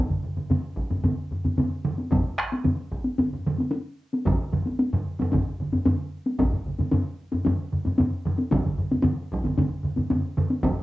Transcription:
0.10 taiko low-mid medium
0.10 taiko mid medium
0.23 taiko low-mid medium
0.23 taiko mid medium
0.37 taiko low-mid medium
0.37 taiko mid medium
0.50 taiko low-mid medium
0.50 taiko mid medium
0.50 taiko high medium
0.76 taiko medium
0.91 taiko low-mid medium
0.91 taiko mid medium
0.91 taiko high soft
1.04 taiko low-mid medium
1.04 taiko mid medium
1.04 taiko high medium
1.31 taiko low-mid medium
1.31 taiko mid medium
1.44 taiko low-mid medium
1.44 taiko mid medium
1.44 taiko high soft
1.58 taiko low-mid medium
1.58 taiko mid medium
1.58 taiko high medium
1.85 taiko low-mid medium
1.85 taiko mid loud
1.98 taiko high soft
2.11 taiko medium
2.11 taiko low-mid medium
2.11 taiko mid medium
2.11 taiko high medium
2.38 taiko rim medium
2.52 taiko high soft
2.65 taiko low-mid medium
2.65 taiko mid medium
2.65 taiko high medium
2.92 taiko medium
3.04 taiko high soft
3.18 taiko low-mid medium
3.18 taiko mid medium
3.18 taiko high medium
3.33 taiko low-mid medium
3.33 taiko mid medium
3.46 taiko low-mid medium
3.46 taiko mid medium
3.58 taiko high medium
3.71 taiko high medium
4.13 taiko high medium
4.25 taiko loud
4.25 taiko low-mid medium
4.25 taiko mid medium
4.25 taiko high medium
4.52 taiko low-mid medium
4.52 taiko mid medium
4.66 taiko high medium
4.79 taiko high medium
4.93 taiko low-mid loud
4.93 taiko mid medium
5.19 taiko low-mid medium
5.19 taiko mid medium
5.19 taiko high medium
5.32 taiko medium
5.32 taiko low-mid medium
5.32 taiko mid medium
5.32 taiko high medium
5.60 taiko low-mid medium
5.60 taiko mid medium
5.73 taiko low-mid medium
5.73 taiko mid medium
5.73 taiko high medium
5.85 taiko low-mid loud
5.85 taiko mid medium
5.85 taiko high medium
6.26 taiko high medium
6.38 taiko medium
6.38 taiko low-mid medium
6.38 taiko mid medium
6.38 taiko high medium
6.52 taiko low-mid medium
6.52 taiko mid medium
6.66 taiko low-mid medium
6.66 taiko mid medium
6.79 taiko low-mid medium
6.79 taiko mid medium
6.79 taiko high medium
6.92 taiko low-mid medium
6.92 taiko mid loud
6.92 taiko high medium
7.32 taiko low-mid medium
7.32 taiko mid medium
7.32 taiko high medium
7.45 taiko low-mid medium
7.45 taiko mid loud
7.45 taiko high medium
7.73 taiko low-mid medium
7.73 taiko mid medium
7.85 taiko low-mid medium
7.85 taiko mid medium
7.85 taiko high medium
7.98 taiko low-mid medium
7.98 taiko mid medium
7.98 taiko high medium
8.25 taiko low-mid medium
8.25 taiko mid loud
8.38 taiko high medium
8.51 taiko loud
8.51 taiko low-mid medium
8.51 taiko mid medium
8.51 taiko high medium
8.65 taiko low-mid medium
8.65 taiko mid medium
8.78 taiko low-mid medium
8.78 taiko mid medium
8.91 taiko low-mid medium
8.91 taiko mid medium
8.91 taiko high medium
9.03 taiko low-mid medium
9.03 taiko mid loud
9.03 taiko high medium
9.32 taiko medium
9.44 taiko low-mid medium
9.44 taiko mid medium
9.44 taiko high medium
9.58 taiko low-mid medium
9.58 taiko mid medium
9.58 taiko high medium
9.84 taiko low-mid medium
9.84 taiko mid medium
9.96 taiko low-mid medium
9.96 taiko mid medium
9.96 taiko high medium
10.10 taiko low-mid medium
10.10 taiko mid medium
10.10 taiko high medium
10.37 taiko low-mid medium
10.37 taiko mid loud
10.50 taiko high medium
10.63 taiko loud
10.63 taiko low-mid medium
10.63 taiko mid medium
10.63 taiko high medium

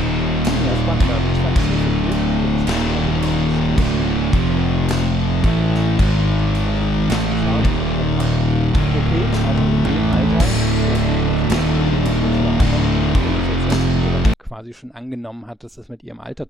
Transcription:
0.00 0.97 D#1 loud
0.00 0.99 D#2 medium
0.00 1.00 A#2 loud
0.00 1.00 D#3 loud
0.45 snare loud
0.45 crash medium
1.00 1.52 F1 loud
1.00 1.55 F2 loud
1.00 1.55 C3 loud
1.00 1.55 F3 loud
1.00 kick loud
1.00 crash medium
1.56 2.63 D1 loud
1.56 2.67 D2 loud
1.56 2.68 A2 loud
1.56 2.68 D3 loud
1.56 kick loud
1.56 crash medium
2.11 crash medium
2.67 3.74 D#1 loud
2.67 3.76 D#2 loud
2.67 3.77 A#2 loud
2.67 3.77 D#3 loud
2.67 snare loud
2.67 crash medium
3.22 crash medium
3.77 4.29 D1 loud
3.77 4.31 D2 medium
3.77 4.32 A2 loud
3.77 4.32 D3 loud
3.77 kick loud
3.77 crash medium
4.33 5.40 F1 loud
4.33 5.42 F2 loud
4.33 5.43 C3 loud
4.33 5.43 F3 loud
4.33 kick loud
4.33 crash medium
4.88 snare loud
4.88 crash medium
5.43 5.95 A1 loud
5.43 5.97 A2 loud
5.43 5.98 E3 loud
5.43 5.98 A3 loud
5.43 kick loud
5.43 crash medium
5.74 snare soft
5.99 7.06 G#1 medium
5.99 7.08 G#2 medium
5.99 7.09 D#3 medium
5.99 7.09 G#3 loud
5.99 kick loud
5.99 crash medium
6.55 crash medium
7.10 7.61 A1 medium
7.10 7.66 A2 loud
7.10 7.66 E3 loud
7.10 7.67 A3 loud
7.10 snare loud
7.10 crash medium
7.65 8.71 D#1 loud
7.65 8.74 D#2 medium
7.65 8.74 A#2 medium
7.65 8.75 D#3 loud
7.65 kick loud
7.65 crash medium
8.20 crash medium
8.74 9.81 D1 loud
8.74 9.84 D2 loud
8.74 9.84 A2 loud
8.74 9.84 D3 loud
8.74 10.38 D4 medium
8.74 10.39 A4 medium
8.74 10.39 E5 medium
8.74 kick loud
8.74 crash medium
9.33 snare medium
9.58 high tom medium
9.85 10.37 A1 medium
9.85 10.39 A2 loud
9.85 10.40 E3 loud
9.85 10.40 A3 loud
9.85 mid tom loud
10.13 floor tom loud
10.40 11.46 D1 medium
10.40 11.49 D2 medium
10.40 11.49 A2 loud
10.40 11.50 D3 loud
10.40 kick loud
10.40 crash loud
10.95 crash medium
11.49 12.56 D#1 loud
11.49 12.59 D#2 loud
11.49 12.59 A#2 loud
11.49 12.59 D#3 loud
11.49 snare loud
11.49 crash medium
12.05 crash medium
12.60 13.11 D1 loud
12.60 13.14 D2 loud
12.60 13.14 A2 loud
12.60 13.14 D3 loud
12.60 kick loud
12.60 crash medium
13.14 14.21 F1 loud
13.14 14.23 F2 medium
13.14 14.24 C3 loud
13.14 14.24 F3 loud
13.14 kick loud
13.14 crash medium
13.70 snare loud
13.70 crash medium
14.25 14.34 A1 loud
14.25 14.34 A2 loud
14.25 14.34 E3 loud
14.25 14.34 A3 loud
14.25 kick loud
14.25 crash medium

